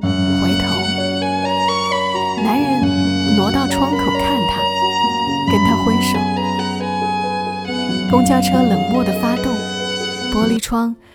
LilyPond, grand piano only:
\new Staff \with { instrumentName = "Grand piano" } { \time 12/8 \key fis \major \tempo 4. = 45 fis,16 cis16 ais16 fis'16 cis''16 ais'16 cis''16 ais'16 cis''16 fis'16 ais16 cis16 fis,16 ais16 cis16 fis'16 cis''16 ais'16 cis''16 ais'16 cis''16 fis'16 ais16 cis16 | fis,16 fis16 b16 gis'16 b'16 gis'16 b'16 gis'16 b'16 gis'16 b16 fis16 fis,16 b16 fis16 gis'16 b'16 gis'16 b'16 gis'16 b'16 gis'16 b16 fis16 | }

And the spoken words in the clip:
回头。男人挪到窗口看他，跟他挥手。公交车冷漠的发动，玻璃窗